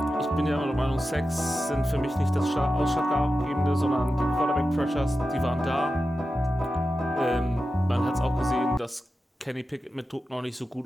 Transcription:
Already playing: F#3
0.14 F#3 A3 D4 F#4
0.31 E2
0.55 G3 B3 E4 G4
0.73 B1
0.96 G3 B3 E4 G4
1.15 E2
1.37 G3 B3 E4 G4
1.55 G3 B3 E4 G4
1.73 B1
1.96 F#3 B3 D4 F#4
2.15 F#2
2.38 F#3 B3 D4 F#4
2.57 B1
2.77 F#3 B3 D4 F#4
2.96 F#3 B3 D4 F#4
3.15 B1
3.39 F#3 B3 D4 F#4
3.57 F#2
3.79 F#3 B3 D4 F#4
3.98 B1
4.17 F#3 B3 D4 F#4
4.37 F#3 B3 D4 F#4
4.56 E2
4.78 G3 B3 E4 G4
4.96 B1
5.19 G3 B3 E4 G4
5.38 E2
5.58 G3 B3 E4 G4
5.77 G3 B3 E4 G4
5.95 E2
6.18 G3 B3 E4 G4
6.35 B1
6.59 G3 B3 E4 G4
6.75 E2
6.99 G3 B3 E4 G4
7.16 G3 B3 E4 G4
7.32 B1
7.56 F#3 B3 D4 F#4
7.74 F#2
7.96 F#3 B3 D4 F#4
8.15 B1
8.36 F#3 B3 D4 F#4
8.54 F#3 B3 D4 F#4
8.71 B1

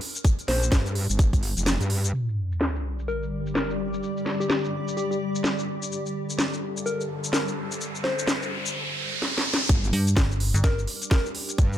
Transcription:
0.01 open hi-hat
0.15 closed hi-hat, shaker
0.25 kick, closed hi-hat, shaker
0.39 closed hi-hat, shaker
0.48 A#1 C5, snare, open hi-hat
0.62 closed hi-hat, shaker
0.72 G2, kick, snare, closed hi-hat, shaker
0.86 closed hi-hat, shaker
0.95 open hi-hat
1.09 G1, closed hi-hat, shaker
1.19 kick, closed hi-hat, shaker
1.33 G1, kick, closed hi-hat, shaker
1.43 open hi-hat
1.57 F1, closed hi-hat, shaker
1.66 snare, closed hi-hat, shaker
1.80 G2, closed hi-hat, shaker
1.90 open hi-hat
2.04 closed hi-hat, shaker
2.13 D3 G3 G4 D5, sub drop, shaker
2.28 G4, shaker
2.36 D5
2.52 D6, shaker
2.61 snare, shaker
2.76 shaker
2.99 shaker
3.08 A#4, shaker
3.23 shaker
3.47 shaker
3.55 A#4, snare, shaker
3.70 shaker
3.94 shaker
4.03 shaker
4.17 shaker
4.26 snare
4.40 G4, shaker
4.50 G4, snare, shaker
4.65 shaker
4.88 shaker
4.97 G4, shaker
5.11 G4, shaker
5.35 shaker
5.44 snare, shaker
5.59 shaker
5.83 shaker
5.91 A4, riser, shaker
6.06 shaker
6.30 shaker
6.39 snare, shaker
6.53 shaker
6.57 C5
6.77 shaker
6.86 A#4 E6, shaker
7.01 shaker
7.24 shaker
7.33 A#4, snare, shaker
7.48 shaker
7.72 shaker
7.81 shaker
7.95 shaker
8.04 C5, snare
8.19 shaker
8.28 snare, shaker
8.42 shaker
8.66 shaker
9.22 snare
9.38 snare
9.54 snare
9.69 G1 G3 D4 G4, kick, closed hi-hat, shaker
9.84 D6, shaker
9.89 G2 D5, open hi-hat
10.07 closed hi-hat, shaker
10.17 G1, kick, snare, closed hi-hat, shaker
10.31 shaker
10.40 open hi-hat
10.54 G1, closed hi-hat, shaker
10.64 A#4, kick, snare, closed hi-hat, shaker
10.79 shaker
10.87 open hi-hat
11.02 closed hi-hat, shaker
11.11 A#4, kick, snare, closed hi-hat, shaker
11.26 shaker
11.35 open hi-hat
11.49 closed hi-hat, shaker
11.58 G2, kick, closed hi-hat, shaker
11.73 shaker

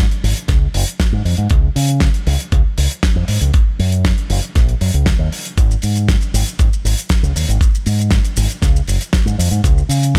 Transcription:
0.11 closed hi-hat
0.24 G#1, open hi-hat
0.37 closed hi-hat
0.48 C#2, kick, snare, closed hi-hat
0.74 F#1, open hi-hat
0.88 closed hi-hat
1.00 kick, snare, closed hi-hat
1.13 G#2
1.25 F2, open hi-hat
1.37 G#2, closed hi-hat
1.50 C#2, kick, closed hi-hat
1.76 C#3, open hi-hat
1.88 closed hi-hat
2.00 kick, snare, closed hi-hat
2.14 closed hi-hat
2.27 C#2, open hi-hat
2.40 closed hi-hat
2.52 C#2, kick, closed hi-hat
2.78 C#2, open hi-hat
2.91 closed hi-hat
3.03 kick, snare, closed hi-hat
3.16 F2
3.28 G#2, open hi-hat
3.41 C#2, closed hi-hat
3.54 kick, closed hi-hat
3.79 F#2, open hi-hat
3.92 closed hi-hat
4.05 kick, snare, closed hi-hat
4.18 closed hi-hat
4.30 F#1, open hi-hat
4.42 closed hi-hat
4.55 A#1, kick, snare, closed hi-hat
4.69 closed hi-hat
4.81 F#2, open hi-hat
4.94 C#2, closed hi-hat
5.06 kick, snare, closed hi-hat
5.19 D#2
5.32 open hi-hat
5.45 closed hi-hat
5.58 G#1, kick, closed hi-hat, shaker
5.71 shaker
5.82 G#2, open hi-hat, shaker
5.96 closed hi-hat, shaker
6.08 kick, snare, closed hi-hat, shaker
6.21 closed hi-hat, shaker
6.34 G#1, open hi-hat, shaker
6.46 closed hi-hat, shaker
6.59 G#1, kick, closed hi-hat, shaker
6.73 shaker
6.85 G#1, open hi-hat, shaker
6.98 closed hi-hat, shaker
7.09 kick, snare, closed hi-hat, shaker
7.23 C#2, shaker
7.35 D#2, open hi-hat, shaker
7.48 G#1, closed hi-hat, shaker
7.61 kick, closed hi-hat, shaker
7.75 shaker
7.86 G#2, open hi-hat, shaker
7.99 closed hi-hat, shaker
8.11 kick, snare, closed hi-hat, shaker
8.25 closed hi-hat, shaker
8.37 G#1, open hi-hat, shaker
8.50 closed hi-hat, shaker
8.62 C#2, kick, snare, closed hi-hat, shaker
8.76 shaker
8.88 F#1, open hi-hat, shaker
9.01 closed hi-hat, shaker
9.13 kick, snare, closed hi-hat, shaker
9.26 G#2, shaker
9.39 F2, open hi-hat, shaker
9.51 G#2, closed hi-hat, shaker
9.64 C#2, kick, closed hi-hat, shaker
9.78 shaker
9.89 C#3, open hi-hat, shaker
10.03 closed hi-hat, shaker
10.15 kick, closed hi-hat

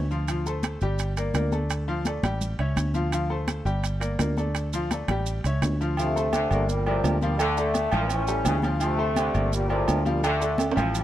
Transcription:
Already playing: D2
0.11 F3 F4 F5, maracas
0.28 F3 F4 F5, high conga, high timbale, maracas
0.46 A3 A4 C5, high conga, maracas
0.63 high conga, high timbale, maracas
0.81 G1 G3 G4 G5, high conga, maracas
0.98 high conga, high timbale, maracas
1.16 A#3 A#4 D5, high conga, high timbale, maracas
1.34 D2 A#3 A#4 D5, high conga, high timbale, low timbale, maracas
1.52 A3 A4 D5, high conga, maracas
1.69 high conga, high timbale, maracas
1.88 F3 F4 F5, high conga
2.05 A3 A4 D5, high conga, high timbale, maracas
2.23 A1 G3 G4 G5, high conga, low conga, high timbale, maracas
2.41 high conga, low conga, maracas
2.59 C#2 C#4 C#5 E5, high conga, high timbale
2.76 D2, high conga, high timbale, maracas
2.94 F3 F4 F5, high conga, maracas
3.12 F3 F4 F5, high conga, high timbale, maracas
3.30 A3 A4 C5, high conga
3.48 high conga, high timbale, maracas
3.65 G1 G3 G4 G5, high conga, maracas
3.83 high conga, high timbale, maracas
4.00 A#3 A#4 D5, high conga, high timbale, maracas
4.18 D2 A#3 A#4 D5, high conga, high timbale, low timbale, maracas
4.37 A3 A4 D5, high conga, maracas
4.55 high conga, high timbale, maracas
4.73 F3 F4 F5, high conga, maracas
4.91 A3 A4 D5, high conga, high timbale, maracas
5.08 A1 G3 G4 G5, high conga, low conga, high timbale, maracas
5.26 high conga, maracas
5.44 C#2 C#4 C#5 E5, high conga, high timbale, maracas
5.62 D2, high conga, high timbale, low timbale, maracas
5.81 F3 F4 F5, maracas
5.97 C3 F3 A3 F4 F5, high conga, low agogo, maracas
6.16 A3 A4 C5, high conga, maracas
6.33 D3, high conga, low timbale, low agogo, maracas
6.51 G1 A#3 A#4 D5, high conga, low agogo, maracas
6.68 A#2 G3, high conga, maracas
6.84 A2 C3 F3 G3 A#4 D5, high conga, low agogo
7.04 D2, high conga, low timbale, low agogo, maracas
7.20 A#2 F3 G3 F4 F5, high conga, maracas
7.38 D3 A3 A4 D5, low agogo, maracas
7.57 A3 A4 D5, high conga, maracas
7.74 high conga, low timbale, low agogo, maracas
7.92 A1 F3 E4 E5, high conga, low conga, low agogo, maracas
8.09 E3 C#4, high conga, low agogo, maracas
8.27 G3 G4 A4, high conga, maracas
8.45 D2 C#3, high conga, low timbale, low agogo, maracas
8.62 F3 F4 F5, high conga, low agogo, maracas
8.80 C3 F3 A3 F4 F5, high conga, low agogo, maracas
8.97 A3 A4 C5, high conga
9.16 D3, high conga, low timbale, low agogo, maracas
9.34 G1 A#3 A#4 D5, high conga, low agogo, maracas
9.52 A#2 G3, high conga, maracas
9.69 C3 F3 G3 A#4 D5, high conga, low agogo
9.73 A2
9.88 D2, high conga, low timbale, low agogo, maracas
10.04 A#2 F3 G3 F4 F5, high conga, maracas
10.22 D3 A3 A4 D5, low agogo, maracas
10.40 A3 A4 D5, high conga, maracas
10.58 high conga, high timbale, low agogo, maracas
10.71 high timbale
10.76 A1 F3 E4 E5, high conga, low conga, low agogo, maracas
10.93 C#3 G3, high conga, low agogo, maracas

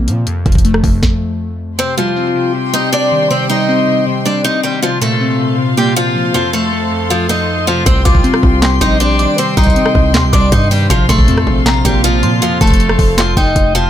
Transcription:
Already playing: C3 A#3 C4
0.08 A#2 F3, closed hi-hat
0.27 F2, closed hi-hat
0.46 F1 F3, kick, closed hi-hat
0.52 kick, closed hi-hat
0.58 closed hi-hat
0.65 A3, closed hi-hat
0.74 cross-stick
0.84 F1 F2, kick, open hi-hat
1.03 kick, snare
1.79 C3 C4 G4 C5 G5 C6
1.97 F3 G3 F4
2.16 C4
2.36 C3
2.55 C3
2.74 G3 D#4 D#5
2.93 D4 D5
3.12 D#3
3.30 C3 C4 C5
3.50 G3 D#4 D#5
3.69 C4
3.88 C3
4.06 C3
4.25 G3 D4 D5
4.44 D#4 D#5
4.63 D#3 G3 G4
4.82 C3 F3 F4 C5 F5 C6
5.01 A#2 A3 A4
5.21 C4
5.40 C3
5.58 C3
5.77 G3 A#3 G4
5.96 F3 F4
6.16 F3
6.34 F2 F3 F4 A4
6.53 F3 A3 A4
6.72 A3
6.91 F2
7.10 F2 F3 F4
7.29 F3 D#4 D#5
7.67 C3 F3 F4
7.86 C2 C3 C4 G4 C5 G5, kick, closed hi-hat
8.05 C2 F3 G3 F4 D6, kick, closed hi-hat
8.15 kick
8.24 C4, closed hi-hat
8.34 cross-stick
8.43 C2 C3, kick
8.62 C3 C6, snare, clap, closed hi-hat
8.81 A#1 G3 D#4 D#5, kick, closed hi-hat
9.00 D4 D5, closed hi-hat
9.19 D#3 D6, closed hi-hat
9.38 C3 C4 C5, closed hi-hat
9.57 C2 G3 D#4 D#5 A#5, kick, closed hi-hat
9.63 kick, closed hi-hat
9.70 closed hi-hat
9.76 C4, closed hi-hat
9.86 cross-stick
9.95 C2 C3, kick
10.14 D#2 C3 C6, snare, clap, closed hi-hat
10.24 C2
10.33 C2 G3 D4 D5 D6, kick
10.52 G2 D#4 D#5, kick, closed hi-hat
10.71 D#3 G3 G4, open hi-hat
10.90 A#1 C3 F3 F4 C5 F5, kick, closed hi-hat
11.09 A#1 A#2 A3 A4 C6, kick, closed hi-hat
11.19 kick
11.28 F2 C4, closed hi-hat
11.38 cross-stick
11.47 A#1 C3, kick
11.66 C3 A#5, snare, clap, closed hi-hat
11.85 A#1 G3 A#3 G4, kick, closed hi-hat
12.04 F3 F4, closed hi-hat
12.23 A#2 F3 C6, closed hi-hat
12.42 F2 F3 F4 A4, closed hi-hat
12.61 F1 F3 A3 A4 A5, kick, closed hi-hat
12.67 kick, closed hi-hat
12.74 closed hi-hat
12.80 A3, closed hi-hat
12.89 cross-stick
12.99 F1 F2, kick, open hi-hat
13.18 F2 F3 F4 C6, snare, clap, closed hi-hat
13.37 F1 F3 D#4 D#5 G5, kick
13.56 F1, kick, closed hi-hat
13.75 C3 F3 F4 A5, closed hi-hat

